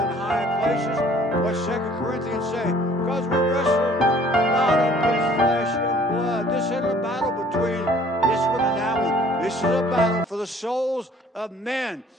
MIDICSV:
0, 0, Header, 1, 2, 480
1, 0, Start_track
1, 0, Key_signature, -1, "major"
1, 0, Tempo, 677201
1, 939, Time_signature, 6, 3, 24, 8
1, 3329, Tempo, 715990
1, 5249, Tempo, 690449
1, 7113, End_track
2, 0, Start_track
2, 0, Title_t, "Upright piano"
2, 0, Program_c, 0, 0
2, 0, Control_c, 0, 64, 127
2, 0, Note_on_c, 0, 41, 42
2, 0, Note_on_c, 0, 48, 34
2, 0, Note_on_c, 0, 57, 35
2, 0, Note_on_c, 0, 69, 39
2, 0, Note_on_c, 0, 72, 53
2, 0, Note_on_c, 0, 74, 54
2, 0, Note_on_c, 0, 79, 64
2, 188, Note_off_c, 0, 69, 0
2, 194, Note_off_c, 0, 79, 0
2, 206, Note_off_c, 0, 57, 0
2, 213, Note_on_c, 0, 77, 65
2, 216, Note_on_c, 0, 57, 39
2, 447, Note_on_c, 0, 76, 62
2, 463, Note_off_c, 0, 77, 0
2, 467, Note_on_c, 0, 50, 42
2, 689, Note_off_c, 0, 57, 0
2, 689, Note_off_c, 0, 74, 0
2, 689, Note_on_c, 0, 74, 62
2, 699, Note_on_c, 0, 57, 38
2, 701, Note_off_c, 0, 76, 0
2, 905, Note_off_c, 0, 41, 0
2, 911, Note_off_c, 0, 48, 0
2, 918, Note_off_c, 0, 74, 0
2, 930, Note_off_c, 0, 50, 0
2, 931, Note_off_c, 0, 72, 0
2, 931, Note_on_c, 0, 72, 58
2, 933, Note_off_c, 0, 57, 0
2, 945, Note_on_c, 0, 69, 40
2, 948, Note_on_c, 0, 41, 51
2, 949, Control_c, 0, 64, 0
2, 1056, Control_c, 0, 64, 127
2, 1185, Note_on_c, 0, 57, 43
2, 1419, Note_on_c, 0, 48, 38
2, 1635, Note_off_c, 0, 57, 0
2, 1646, Note_on_c, 0, 57, 48
2, 1874, Note_on_c, 0, 53, 49
2, 2084, Note_off_c, 0, 72, 0
2, 2091, Note_off_c, 0, 69, 0
2, 2105, Note_off_c, 0, 57, 0
2, 2116, Note_on_c, 0, 57, 46
2, 2329, Note_off_c, 0, 48, 0
2, 2331, Note_off_c, 0, 41, 0
2, 2338, Note_off_c, 0, 53, 0
2, 2348, Note_off_c, 0, 57, 0
2, 2348, Note_on_c, 0, 41, 59
2, 2351, Note_on_c, 0, 69, 55
2, 2358, Note_on_c, 0, 72, 74
2, 2365, Control_c, 0, 64, 0
2, 2501, Control_c, 0, 64, 127
2, 2593, Note_on_c, 0, 74, 85
2, 2595, Note_on_c, 0, 57, 47
2, 2605, Note_off_c, 0, 72, 0
2, 2835, Note_on_c, 0, 48, 48
2, 2843, Note_on_c, 0, 79, 90
2, 2844, Note_off_c, 0, 74, 0
2, 3052, Note_off_c, 0, 69, 0
2, 3065, Note_off_c, 0, 57, 0
2, 3075, Note_on_c, 0, 77, 86
2, 3076, Note_on_c, 0, 57, 56
2, 3092, Note_off_c, 0, 79, 0
2, 3319, Note_on_c, 0, 75, 84
2, 3322, Note_on_c, 0, 51, 55
2, 3332, Note_off_c, 0, 77, 0
2, 3548, Note_off_c, 0, 57, 0
2, 3553, Note_on_c, 0, 77, 80
2, 3558, Note_on_c, 0, 57, 48
2, 3564, Note_off_c, 0, 75, 0
2, 3764, Note_off_c, 0, 41, 0
2, 3766, Note_off_c, 0, 48, 0
2, 3778, Note_off_c, 0, 51, 0
2, 3786, Note_off_c, 0, 57, 0
2, 3787, Note_on_c, 0, 46, 57
2, 3793, Note_on_c, 0, 79, 74
2, 3798, Note_off_c, 0, 77, 0
2, 3799, Note_on_c, 0, 74, 57
2, 3804, Control_c, 0, 64, 0
2, 3901, Control_c, 0, 64, 127
2, 4027, Note_on_c, 0, 62, 43
2, 4266, Note_on_c, 0, 53, 39
2, 4507, Note_off_c, 0, 62, 0
2, 4517, Note_on_c, 0, 62, 43
2, 4752, Note_off_c, 0, 74, 0
2, 4762, Note_on_c, 0, 55, 39
2, 4762, Note_on_c, 0, 74, 48
2, 4984, Note_off_c, 0, 79, 0
2, 4991, Note_off_c, 0, 74, 0
2, 5005, Note_off_c, 0, 62, 0
2, 5015, Note_on_c, 0, 62, 34
2, 5016, Note_on_c, 0, 81, 43
2, 5218, Note_off_c, 0, 46, 0
2, 5218, Note_off_c, 0, 53, 0
2, 5230, Note_off_c, 0, 55, 0
2, 5234, Note_off_c, 0, 81, 0
2, 5235, Note_on_c, 0, 41, 49
2, 5235, Note_on_c, 0, 74, 59
2, 5243, Note_off_c, 0, 62, 0
2, 5250, Note_on_c, 0, 69, 43
2, 5258, Control_c, 0, 64, 0
2, 5397, Control_c, 0, 64, 127
2, 5466, Note_on_c, 0, 76, 61
2, 5475, Note_on_c, 0, 60, 42
2, 5492, Note_off_c, 0, 74, 0
2, 5713, Note_on_c, 0, 81, 74
2, 5724, Note_on_c, 0, 48, 37
2, 5728, Note_off_c, 0, 76, 0
2, 5947, Note_off_c, 0, 69, 0
2, 5952, Note_off_c, 0, 60, 0
2, 5962, Note_on_c, 0, 60, 45
2, 5964, Note_on_c, 0, 79, 70
2, 5971, Note_off_c, 0, 81, 0
2, 6216, Note_on_c, 0, 57, 47
2, 6217, Note_off_c, 0, 79, 0
2, 6219, Note_on_c, 0, 77, 60
2, 6440, Note_off_c, 0, 77, 0
2, 6446, Note_off_c, 0, 60, 0
2, 6457, Note_on_c, 0, 60, 42
2, 6659, Note_off_c, 0, 41, 0
2, 6661, Note_off_c, 0, 48, 0
2, 6680, Note_off_c, 0, 57, 0
2, 6687, Note_off_c, 0, 60, 0
2, 6689, Note_on_c, 0, 41, 55
2, 6693, Note_on_c, 0, 74, 70
2, 6696, Note_on_c, 0, 69, 49
2, 6701, Control_c, 0, 64, 0
2, 6831, Control_c, 0, 64, 127
2, 6915, Note_off_c, 0, 74, 0
2, 6920, Note_on_c, 0, 53, 47
2, 6931, Note_on_c, 0, 76, 75
2, 7113, Note_off_c, 0, 41, 0
2, 7113, Note_off_c, 0, 53, 0
2, 7113, Note_off_c, 0, 69, 0
2, 7113, Note_off_c, 0, 76, 0
2, 7113, End_track
0, 0, End_of_file